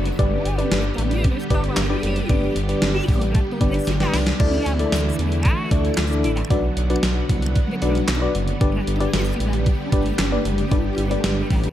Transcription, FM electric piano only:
0.19 D4 G4 B4 D5
0.58 D4 G4 B4 D5
1.51 D4 G4 B4 D5
1.90 D4 G4 B4 D5
2.29 D4 G4 B4 D5
2.69 D4 G4 B4 D5
3.61 D4 G4 B4 D5
4.00 D4 G4 B4 D5
4.40 D4 E4 A4 D5
4.79 D4 E4 A4 D5
5.71 D4 E4 A4 D5
6.11 D4 E4 A4 D5
6.50 D4 F#4 B4 D5
6.90 D4 F#4 B4 D5
7.82 D4 F#4 B4 D5
8.22 D4 F#4 B4 D5
8.61 D4 G4 B4 D5
9.00 D4 G4 B4 D5
9.93 D4 G4 B4 D5
10.32 D4 G4 B4 D5
10.72 D4 G4 B4 D5
11.11 D4 G4 B4 D5

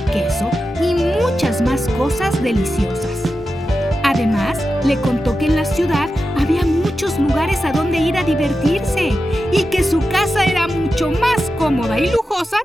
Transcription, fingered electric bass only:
0.07 D2
0.52 A1
0.74 E2
0.97 D2
1.19 F2
1.42 F2
1.65 C2
1.88 D2
2.22 D2
2.56 D2
2.79 B1
3.01 A1
3.46 F1
3.69 G1
4.14 E1
4.36 A1
4.59 G1
4.81 B1
5.04 B1
5.26 F1
5.49 G1
5.83 G1
6.16 G1
6.39 F1
6.62 E1
7.07 F1
7.29 E1
7.75 E1
7.97 B1
8.19 G1
8.42 B1
8.65 B1
8.87 F1
9.10 E1
9.45 E1
9.78 E1
10.01 A1
10.24 G1
10.69 G1
10.92 A1
11.37 E1
11.59 B1
11.82 A1
12.04 C#2

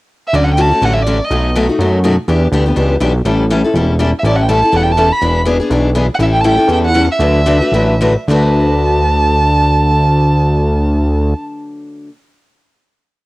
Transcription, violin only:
0.27 E5
0.35 D5
0.44 F#5
0.53 G5
0.61 A5
0.85 F#5
0.93 E5
1.02 D5
1.24 D#5
4.19 E5
4.27 D5
4.36 F#5
4.42 G5
4.51 A5
4.76 F#5
4.83 G5
4.91 A5
5.12 B5
6.15 F#5
6.23 E5
6.32 G5
6.40 A5
6.48 G5
6.73 G5
6.86 F#5
7.11 E5
8.30 A5

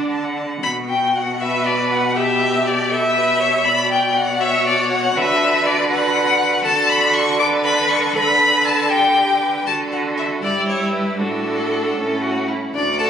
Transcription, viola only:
Already playing: D4
0.63 F#4
2.15 G4
3.66 F#4
6.65 F#4
7.40 B4
8.15 A4
8.90 G4
9.67 F#4
10.42 E4
11.19 D4
11.96 C#4
12.74 F#4

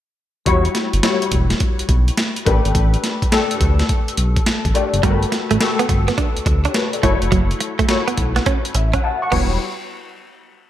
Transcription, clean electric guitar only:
5.03 G3
5.32 muted clean electric guitar stroke
5.51 A3
5.79 B3
5.89 muted clean electric guitar stroke
6.08 B3
6.18 D4
6.47 muted clean electric guitar stroke
6.65 D4
7.03 A3
7.32 F#3
7.61 muted clean electric guitar stroke
7.79 A3
8.08 B3
8.18 muted clean electric guitar stroke
8.36 B3
8.46 C#4
8.75 muted clean electric guitar stroke
8.94 C#4
9.32 B3

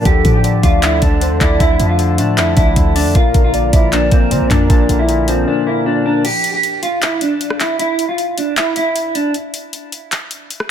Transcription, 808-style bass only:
0.05 D2
0.25 A2
0.63 D2
1.02 D2
1.31 E2
1.41 D2
1.60 D2
1.80 F2
2.18 A2
2.38 F2
2.57 C2
2.76 D2
3.05 F2
3.15 A#1
3.34 A#1
3.73 A#1
4.12 A#1
4.31 D3
4.41 A#1
4.51 F2
4.70 A#1
4.89 A#1

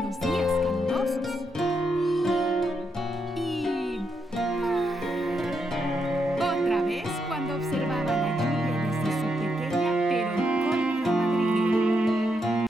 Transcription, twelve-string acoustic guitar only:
0.23 C5
1.24 A#4
1.59 F4
2.27 F4
2.62 D#4
2.97 F#4
4.36 F4
5.38 D#4
5.44 C#4
5.52 D#4
5.72 C#4
6.41 F4
7.06 F#4
8.08 F4
8.39 D#4
9.05 F#4
9.73 F4
10.72 D#4
11.05 F4
12.07 D#4
12.42 F4

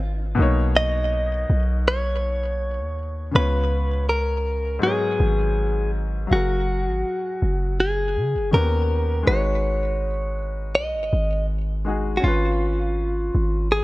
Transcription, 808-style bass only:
Already playing: G#1
0.39 B1
1.50 B1
2.79 D#2
3.35 C#2
5.20 G#1
6.31 F#1
6.87 G#1
7.42 F#1
8.16 C#3
8.35 F#1
8.53 D#2
9.27 G#1
10.75 B1
10.94 G#1
11.13 G#1
12.24 G#1
13.35 G#1

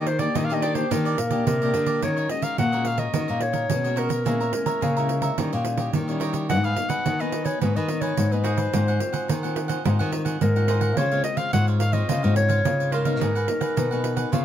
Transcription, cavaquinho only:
0.06 muted cavaquinho stroke
0.19 G4 D5 D#5
0.34 D4 G4 D5 D#5
0.49 G4 D5 D#5
0.62 D4 G4 D5 D#5
0.91 D4 G4 D5 D#5
1.05 G4 D5 D#5
1.18 muted cavaquinho stroke
1.30 G4 D5 D#5
1.62 G4 D5 D#5
1.74 D4 G4 D5 D#5
1.86 G4 D5 D#5
2.02 F#4 A#4 C#5 D#5
2.17 A#4 C#5 D#5
2.29 muted cavaquinho stroke
2.42 A#4 C#5 D#5
2.58 F#4 A#4 C#5 D#5
2.72 A#4 C#5 D#5
2.97 A#4 C#5 D#5
3.13 F#4 A#4 C#5 D#5
3.28 A#4 C#5 D#5
3.40 muted cavaquinho stroke
3.53 A#4 C#5 D#5
3.84 A#4 C#5 D#5
3.96 F#4 A#4 C#5 D#5
4.09 A#4 C#5 D#5
4.25 G#4 C#5 E5 A#5
4.40 C#5 E5 A#5
4.53 muted cavaquinho stroke
4.66 C#5 E5 A#5
4.81 G#4 C#5 E5 A#5
4.97 C#5 E5 A#5
5.22 C#5 E5 A#5
5.38 D#4 G4 C#5 D#5
5.53 G4 C#5 D#5
5.65 muted cavaquinho stroke
5.78 G4 C#5 D#5
6.08 G4 C#5 D#5
6.20 D#4 G4 C#5 D#5
6.33 G4 C#5 D#5
6.49 F#4 G#4 B4 D#5
6.63 G#4 B4 D#5
6.76 muted cavaquinho stroke
6.89 G#4 B4 D#5
7.05 F#4 G#4 B4 D#5
7.19 G#4 B4 D#5
7.45 G#4 B4 D#5
7.61 F#4 G#4 B4 D#5
7.76 G#4 B4 D#5
7.89 muted cavaquinho stroke
8.01 G#4 B4 D#5
8.32 G#4 B4 D#5
8.44 F#4 G#4 B4 D#5
8.57 G#4 B4 D#5
8.73 D#4 G#4 C5 F#5
8.88 G#4 C5 F#5
9.00 muted cavaquinho stroke
9.13 G#4 C5 F#5
9.28 D#4 G#4 C5 F#5
9.43 G#4 C5 F#5
9.68 G#4 C5 F#5
9.84 D#4 G#4 C5 F#5
9.99 G#4 C5 F#5
10.12 muted cavaquinho stroke
10.25 G#4 C5 F#5
10.56 G#4 C5 F#5
10.68 D#4 G#4 C5 F#5
10.81 G#4 C5 F#5
10.97 F4 C5 C#5 F5
11.12 C5 C#5 F5
11.24 muted cavaquinho stroke
11.37 C5 C#5 F5
11.53 F4 C5 C#5 F5
11.67 C5 C#5 F5
11.92 C5 C#5 F5
12.09 F4 C5 C#5 F5
12.23 C5 C#5 F5
12.36 muted cavaquinho stroke
12.49 C5 C#5 F5
12.80 C5 C#5 F5
12.92 F4 C5 C#5 F5
13.05 C5 C#5 F5
13.21 D#4 G#4 B4 F#5
13.35 G#4 B4 F#5
13.48 muted cavaquinho stroke
13.61 G#4 B4 F#5
13.76 D#4 G#4 B4 F#5
13.91 G#4 B4 F#5
14.16 G#4 B4 F#5
14.32 F4 B4 C#5 F5

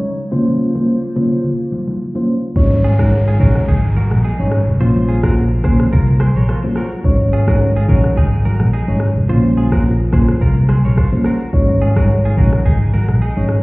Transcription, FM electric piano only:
Already playing: G#3 C#4 D#4 C#5
0.31 A#3 C#4 F4 C5
0.75 A#3 C#4 F4 C5
1.16 A#3 C#4 F4 C5
2.15 A#3 C#4 F4 C5
2.56 G#3 C#4 D#4 C#5
2.99 G#3 C#4 D#4 C#5
3.40 G#3 C#4 D#4 C#5
4.39 G#3 C#4 D#4 C#5
4.80 A#3 C#4 F4 C5
5.23 A#3 C#4 F4 C5
5.64 A#3 C#4 F4 C5
6.64 A#3 C#4 F4 C5
7.04 G#3 C#4 D#4 C#5
7.48 G#3 C#4 D#4 C#5
7.88 G#3 C#4 D#4 C#5
8.88 G#3 C#4 D#4 C#5
9.29 A#3 C#4 F4 C5
9.72 A#3 C#4 F4 C5
10.13 A#3 C#4 F4 C5
11.12 A#3 C#4 F4 C5
11.53 G#3 C#4 D#4 C#5
11.96 G#3 C#4 D#4 C#5
12.37 G#3 C#4 D#4 C#5
13.37 G#3 C#4 D#4 C#5

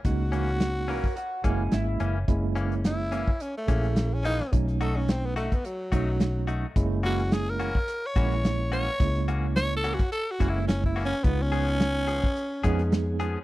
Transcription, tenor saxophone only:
0.06 F#4
2.86 E4
3.42 C#4
3.57 A3
4.14 C#4
4.25 D#4
4.81 A4
4.96 C#4
5.10 C4
5.26 B3
5.36 A3
5.53 B3
5.66 F#3
5.94 F#3
7.05 F#4
7.33 G#4
7.50 A#4
8.06 C#5
8.73 C#5
9.56 C#5
9.77 A4
9.94 F#4
10.12 A4
10.31 F#4
10.49 E4
10.67 C#4
10.86 E4
11.05 C#4
11.24 B3
11.42 C#4

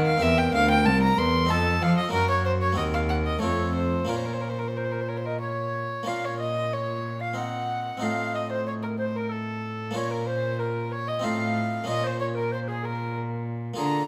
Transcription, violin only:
0.06 F5
0.22 E5
0.38 G5
0.55 F5
0.71 G5
0.85 A5
1.03 A#5
1.18 C6
1.50 A5
1.82 F5
1.98 D#5
2.13 A#4
2.30 C#5
2.45 C5
2.62 C#5
2.77 D#5
2.94 F5
3.09 F#5
3.27 D#5
3.42 C#5
3.75 C5
4.08 A#4
4.16 C5
4.25 A#4
4.33 C5
4.41 A#4
4.49 C5
4.59 A#4
4.68 C5
4.77 A#4
4.85 C5
4.91 A#4
5.01 C5
5.08 A#4
5.16 C5
5.25 A#4
5.41 C#5
6.08 F5
6.24 C#5
6.40 D#5
6.73 C#5
7.22 F5
7.38 F#5
8.03 F5
8.35 D#5
8.52 C5
8.67 C#5
8.82 A#4
8.98 C5
9.16 A#4
9.31 A4
9.96 C#5
10.12 A#4
10.26 C5
10.59 A#4
10.92 C#5
11.08 D#5
11.24 F5
11.88 D#5
12.07 C5
12.20 C#5
12.38 A#4
12.53 C5
12.69 G#4
12.85 A#4
13.78 A#5

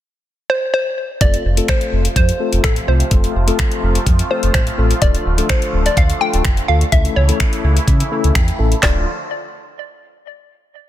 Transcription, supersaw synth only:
1.21 C3 F3 A3 F4
5.02 D3
6.93 C#3 E3 E4
8.83 D3 F3 A3 F4

